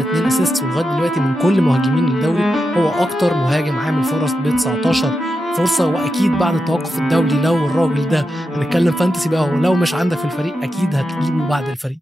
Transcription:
\new Staff \with { instrumentName = "Viola" } { \time 3/4 \key a \minor \tempo 4 = 77 a16 c'16 d'16 e'16 f'16 e'16 c'16 d'16 b16 c'16 b16 a16 | gis16 d'16 e'16 f'16 gis'16 f'16 d'16 e'16 c'16 d'16 c'16 b16 | a16 c'16 d'16 e'16 f'16 e'16 c'16 d'16 b16 g16 e16 d16 | c16 a16 d'16 e'16 c'16 a16 f16 e16 d16 b16 e'16 f'16 |
e16 b16 g'16 a'16 f'16 d'16 b16 g16 e16 b16 f'16 gis'16 | }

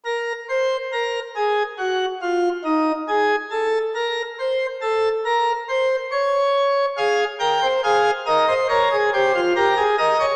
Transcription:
\new Staff \with { instrumentName = "Pipe organ" } { \time 4/4 \key bes \minor \tempo 4 = 70 << { bes'8 c''8 bes'8 aes'8 ges'8 f'8 ees'8 aes'8 | a'8 bes'8 c''8 a'8 bes'8 c''8 des''4 | f''8 g''8 f''8 ees''8 des''8 c''8 bes'8 ees''8 | } \\ { r1 | r1 | aes'8 bes'16 c''16 aes'8 bes'16 c''16 bes'16 aes'16 g'16 f'16 g'16 aes'16 bes'16 des''16 | } >> }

